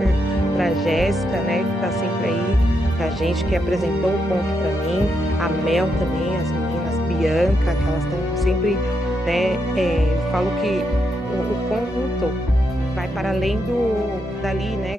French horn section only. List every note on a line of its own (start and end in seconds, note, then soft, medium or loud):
0.06 0.96 D4 loud
0.98 1.29 C4 medium
1.30 2.52 A#3 loud
2.53 3.13 A#3 medium
3.17 3.36 D#4 loud
3.38 3.57 G4 loud
3.58 3.77 F4 medium
3.77 4.85 G4 loud
5.02 5.92 D#4 loud
5.94 6.24 C4 medium
6.26 7.48 A#3 medium
7.49 8.09 D4 medium
8.11 8.72 F#4 loud
8.73 9.35 B4 loud
9.36 9.56 A4 medium
9.58 9.78 B4 medium
9.79 9.98 C#5 medium
9.97 11.06 D5 loud
11.23 11.84 B4 medium
11.86 12.46 F#4 medium
12.47 13.09 C4 medium
13.11 13.31 E4 medium
13.32 13.52 G4 medium
13.54 13.74 F4 medium
13.72 14.95 G4 medium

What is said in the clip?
para Jéssica, né? Que está sempre aí a gente que apresentou o conto para mim, a Mel também, as meninas, Bianca, que elas estão sempre, né? É, eu falo que o, o, conto vai para além do dali, né?